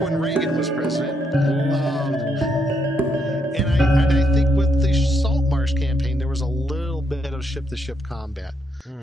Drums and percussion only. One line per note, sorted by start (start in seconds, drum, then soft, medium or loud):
0.36 kendang slap soft
0.36 kendang high soft
0.84 kendang slap soft
0.84 kendang high soft
1.09 kendang slap soft
1.87 kendang slap soft
2.14 kendang slap soft
2.41 kendang slap soft
2.41 kendang low soft
2.70 kendang slap soft
2.99 kendang slap soft
2.99 kendang high soft
2.99 kendang low soft
3.59 kendang low medium